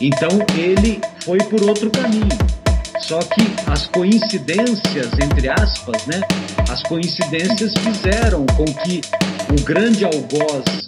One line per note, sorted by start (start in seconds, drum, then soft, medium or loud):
0.12 closed hi-hat soft
0.12 low woodblock medium
0.17 closed hi-hat medium
0.17 low woodblock medium
0.22 low woodblock medium
0.26 closed hi-hat medium
0.26 low woodblock soft
0.40 low woodblock soft
0.49 snare loud
0.49 closed hi-hat medium
0.76 kick medium
0.76 closed hi-hat medium
0.76 low woodblock medium
0.85 closed hi-hat medium
1.03 closed hi-hat soft
1.03 low woodblock medium
1.21 closed hi-hat medium
1.40 closed hi-hat medium
1.40 low woodblock medium
1.58 closed hi-hat soft
1.63 closed hi-hat medium
1.68 low woodblock medium
1.76 closed hi-hat medium
1.94 snare loud
1.94 closed hi-hat medium
2.04 low woodblock medium
2.12 closed hi-hat medium
2.22 kick medium
2.30 closed hi-hat medium
2.30 low woodblock medium
2.40 kick loud
2.49 closed hi-hat soft
2.66 kick loud
2.66 closed hi-hat medium
2.66 low woodblock medium
2.85 closed hi-hat medium
2.95 low woodblock medium
3.03 closed hi-hat soft
3.08 closed hi-hat medium
3.21 closed hi-hat medium
3.31 low woodblock medium
3.39 snare loud
3.39 closed hi-hat medium
3.58 closed hi-hat medium
3.58 low woodblock medium
3.67 kick medium
3.76 closed hi-hat medium
3.94 closed hi-hat soft
3.94 low woodblock medium
4.12 closed hi-hat medium
4.22 low woodblock medium
4.30 closed hi-hat medium
4.48 closed hi-hat soft
4.53 closed hi-hat medium
4.58 low woodblock medium
4.67 closed hi-hat medium
4.85 snare loud
4.85 closed hi-hat medium
4.85 low woodblock medium
5.03 closed hi-hat medium
5.13 kick medium
5.21 closed hi-hat medium
5.21 low woodblock medium
5.31 kick loud
5.39 closed hi-hat soft
5.50 low woodblock medium
5.57 kick loud
5.57 closed hi-hat medium
5.57 low woodblock medium
5.76 closed hi-hat medium
5.94 closed hi-hat soft
5.94 low woodblock medium
5.99 closed hi-hat medium
6.12 closed hi-hat medium
6.22 low woodblock medium
6.30 snare loud
6.30 closed hi-hat medium
6.48 closed hi-hat medium
6.58 kick medium
6.58 low woodblock medium
6.66 closed hi-hat medium
6.85 closed hi-hat soft
6.85 low woodblock medium
7.03 closed hi-hat medium
7.21 closed hi-hat medium
7.21 low woodblock medium
7.39 closed hi-hat medium
7.45 closed hi-hat medium
7.50 low woodblock medium
7.58 closed hi-hat medium
7.76 snare loud
7.76 closed hi-hat soft
7.78 closed hi-hat soft
7.81 closed hi-hat medium
7.84 closed hi-hat medium
7.84 low woodblock medium
7.94 closed hi-hat medium
8.04 kick medium
8.12 closed hi-hat medium
8.12 low woodblock medium
8.17 closed hi-hat medium
8.22 kick loud
8.22 closed hi-hat medium
8.26 closed hi-hat soft
8.31 closed hi-hat soft
8.48 kick loud
8.48 closed hi-hat medium
8.48 low woodblock medium
8.67 closed hi-hat medium
8.77 low woodblock soft
8.79 low woodblock soft
8.81 low woodblock soft
8.83 closed hi-hat soft
8.83 low woodblock soft
8.90 closed hi-hat medium
9.03 closed hi-hat medium
9.13 low woodblock medium
9.21 snare loud
9.21 closed hi-hat medium
9.39 closed hi-hat medium
9.39 low woodblock soft
9.49 kick medium
9.57 closed hi-hat medium
9.76 closed hi-hat soft
9.76 low woodblock medium
9.79 closed hi-hat soft
9.82 closed hi-hat soft
9.86 closed hi-hat soft
9.88 closed hi-hat soft
9.91 closed hi-hat soft
9.94 closed hi-hat medium
10.04 low woodblock medium
10.12 closed hi-hat medium
10.30 closed hi-hat soft
10.35 closed hi-hat medium
10.40 low woodblock medium
10.49 closed hi-hat medium
10.67 snare loud
10.67 closed hi-hat medium
10.67 low woodblock medium